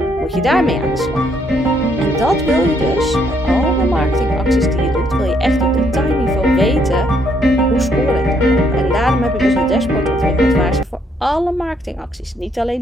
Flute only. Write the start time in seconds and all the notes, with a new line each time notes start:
0.17 F5
1.00 C6
1.16 D6
1.32 D#5
1.65 A#5
2.32 G5
2.98 C6
3.14 D6
3.30 D#5
3.63 A#5
4.29 G5
4.95 C6
5.11 D6
5.28 D#5
5.61 A#5
6.27 G5
6.92 C6
7.09 D6
7.26 D#5
7.58 A#5
8.25 G5
8.91 C6
9.07 D6
9.23 D#5
9.56 A#5
10.22 G5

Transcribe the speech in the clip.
moet je daarmee aan de slag. En dat wil je dus bij al de marketingacties die je doet, wil je echt op detailniveau weten hoe score ik daarop. En daarom heb ik dus een dashboard ontwikkeld waar ze voor alle marketingacties, niet alleen